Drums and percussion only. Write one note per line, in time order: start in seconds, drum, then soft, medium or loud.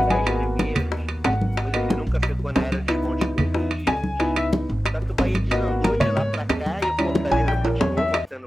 0.10 high bongo soft
0.10 high conga medium
0.10 high timbale medium
0.26 high bongo medium
0.26 high conga soft
0.26 high timbale loud
0.26 claves medium
0.43 high bongo soft
0.43 high conga soft
0.59 high bongo medium
0.59 high conga loud
0.59 high timbale medium
0.59 low timbale medium
0.75 high bongo soft
0.75 high conga soft
0.75 low conga medium
0.75 high timbale medium
0.75 claves medium
0.92 high bongo medium
0.92 high conga soft
1.08 high bongo soft
1.08 high conga soft
1.08 high timbale medium
1.24 high bongo medium
1.24 low bongo medium
1.24 high conga soft
1.24 high timbale medium
1.24 low timbale medium
1.24 claves medium
1.41 high conga medium
1.57 high bongo medium
1.57 high conga soft
1.57 high timbale medium
1.74 high bongo soft
1.74 high conga soft
1.74 high timbale loud
1.74 claves medium
1.90 high bongo medium
1.90 high conga loud
1.90 low timbale medium
2.07 high conga soft
2.23 high bongo medium
2.23 high conga soft
2.23 high timbale medium
2.23 claves medium
2.39 high bongo soft
2.39 high conga soft
2.56 high bongo medium
2.56 low bongo medium
2.56 high conga medium
2.56 high timbale medium
2.56 low timbale medium
2.72 high bongo soft
2.72 high conga medium
2.72 high timbale medium
2.88 high bongo medium
2.88 high conga soft
2.88 high timbale medium
2.88 claves medium
3.05 high bongo soft
3.05 high conga soft
3.21 high bongo medium
3.21 high conga loud
3.21 high timbale medium
3.21 low timbale medium
3.38 high bongo soft
3.38 high conga soft
3.38 low conga medium
3.38 high timbale medium
3.38 claves medium
3.54 high bongo medium
3.54 high conga soft
3.71 high bongo soft
3.71 high conga soft
3.71 high timbale medium
3.87 high bongo medium
3.87 low bongo medium
3.87 high conga soft
3.87 high timbale medium
3.87 low timbale medium
3.87 claves medium
4.04 high conga medium
4.20 high bongo medium
4.20 high conga soft
4.20 high timbale medium
4.36 high bongo soft
4.36 high conga soft
4.36 high timbale medium
4.36 claves medium
4.53 high bongo medium
4.53 high conga loud
4.53 low timbale medium
4.70 high conga soft
4.85 high bongo medium
4.85 high conga soft
4.85 high timbale medium
4.85 claves medium
5.02 high bongo soft
5.02 high conga soft
5.18 high bongo medium
5.18 low bongo medium
5.18 high conga medium
5.18 high timbale medium
5.18 low timbale medium
5.35 high bongo soft
5.35 high conga medium
5.35 high timbale medium
5.51 high bongo medium
5.51 high conga soft
5.51 high timbale loud
5.51 claves medium
5.68 high bongo soft
5.68 high conga soft
5.84 high bongo medium
5.84 high conga loud
5.84 high timbale medium
5.84 low timbale medium
6.01 high bongo soft
6.01 high conga soft
6.01 low conga medium
6.01 high timbale medium
6.01 claves medium
6.17 high bongo medium
6.17 high conga soft
6.17 low conga medium
6.33 high bongo soft
6.33 high conga soft
6.33 high timbale medium
6.50 high bongo medium
6.50 low bongo medium
6.50 high conga soft
6.50 high timbale medium
6.50 low timbale medium
6.50 claves medium
6.66 high conga medium
6.82 high bongo medium
6.82 high conga soft
6.82 high timbale medium
6.99 high bongo soft
6.99 high conga soft
6.99 high timbale medium
6.99 claves medium
7.15 high bongo medium
7.15 high conga loud
7.15 low timbale medium
7.32 high conga soft
7.32 high timbale medium
7.48 high bongo medium
7.48 high conga soft
7.48 claves medium
7.65 high bongo soft
7.65 high conga soft
7.65 high timbale medium
7.81 high bongo medium
7.81 low bongo medium
7.81 high conga medium
7.81 low timbale medium
7.97 high bongo soft
7.97 high conga medium
7.97 low timbale medium
8.14 high bongo medium
8.14 high conga soft
8.14 high timbale medium
8.14 claves medium